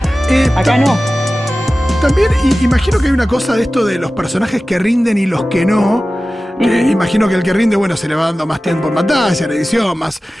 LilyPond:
<<
  \new Staff \with { instrumentName = "Soprano saxophone" } { \time 4/4 \key d \dorian \tempo 4 = 73 d''8. e''16 d''8. c''4.~ c''16 r8 | r1 | r1 | }
  \new Staff \with { instrumentName = "Grand piano" } { \time 4/4 \key d \dorian <d a e' fis' c''>8 <d a e' fis' c''>4 r8 <d a e' fis' c''>4. r8 | <c c' d' e' b'>4. r4 <c c' d' e' b'>8 <fis cis' eis' gis' ais'>4 | <f c' e' g' a'>4. r4 <f c' e' g' c''>4 r8 | }
  \new Staff \with { instrumentName = "String section" } { \time 4/4 \key d \dorian <e c' fis'>1 | r1 | r1 | }
  \new Staff \with { instrumentName = "808-style bass" } { \clef bass \time 4/4 \key d \dorian d,8 a,4. d,8 d,8. d,8. | r1 | r1 | }
  \new DrumStaff \with { instrumentName = "Drums" } \drummode { \time 4/4 <hh bd>16 hh16 <hh bd>16 <hh ss>16 <hh sn>16 hh16 hh16 hh16 <hh bd>16 <hh sn>16 <hh bd>16 bd16 <hh sn>16 <hh bd>16 <hho bd ss>8 | r4 r4 r4 r4 | r4 r4 r4 r4 | }
>>